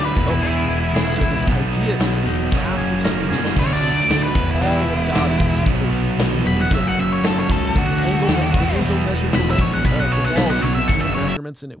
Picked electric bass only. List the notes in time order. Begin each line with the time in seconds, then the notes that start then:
Already playing: D2
0.17 E1
0.42 E2
0.69 E1
0.93 E1
1.21 C#2
1.47 B1
2.00 B1
2.26 E1
2.52 F#1
2.79 F#1
3.06 F#1
3.30 F#1
3.56 D2
4.10 D2
4.36 E1
4.61 E2
4.88 E1
5.14 E1
5.40 E1
5.66 B1
6.18 B1
6.44 E1
6.71 F#1
6.97 F#1
7.22 F#1
7.49 C#2
7.76 D2
8.28 D#2
8.54 E1
8.82 E2
9.07 E1
9.33 E1
9.58 A#1
9.85 B1
10.36 B1
10.63 B1
10.89 F#1
11.15 F#1